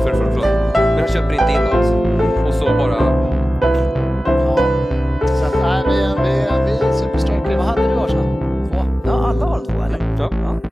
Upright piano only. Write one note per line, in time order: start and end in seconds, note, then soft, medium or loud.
0.00 1.68 B2 medium
0.00 0.10 C3 medium
0.00 0.11 G3 medium
0.00 1.74 E4 medium
0.00 1.71 C5 medium
0.12 0.41 C3 medium
0.12 0.41 G3 soft
0.12 0.41 B4 medium
0.43 0.74 G4 medium
0.43 0.73 D5 loud
0.75 1.36 G4 medium
0.75 1.41 E5 loud
1.38 1.55 B4 medium
1.38 1.56 G5 loud
1.55 1.62 G4 medium
1.55 1.60 E5 loud
1.71 2.95 C3 medium
1.71 2.96 F3 medium
1.71 2.96 A3 medium
1.71 2.17 F4 medium
1.71 2.21 C5 loud
2.19 2.65 C4 medium
2.19 2.64 A4 medium
2.66 2.98 D4 medium
2.66 2.96 B4 medium
2.98 3.42 B2 medium
2.98 3.41 D3 medium
2.98 3.42 E3 medium
2.98 3.60 E4 medium
2.98 3.59 C5 medium
3.62 4.23 E4 medium
3.62 4.28 B4 loud
4.25 4.69 D3 medium
4.25 4.69 E3 medium
4.25 4.69 C4 medium
4.25 4.57 E4 medium
4.25 4.59 C5 loud
4.57 5.19 D4 medium
4.57 5.18 B4 loud
5.21 5.53 C4 medium
5.21 5.51 A4 medium
5.53 5.84 C4 medium
5.53 5.86 A4 medium
5.85 6.16 D4 medium
5.85 6.18 B4 medium
6.16 6.48 E4 medium
6.16 6.47 C5 medium
6.49 6.58 E4 medium
6.49 6.56 C5 medium
6.81 7.13 C4 medium
6.81 7.47 A4 medium
7.13 7.56 D3 medium
7.13 7.56 E3 soft
7.13 7.45 C4 medium
7.44 7.75 C4 medium
7.44 7.78 G4 medium
7.77 8.08 C4 medium
7.77 9.01 A4 loud
8.09 8.38 D3 soft
8.09 8.38 E3 soft
8.09 8.38 C4 medium
9.05 9.96 C3 medium
9.05 9.97 G3 soft
9.05 9.97 B3 medium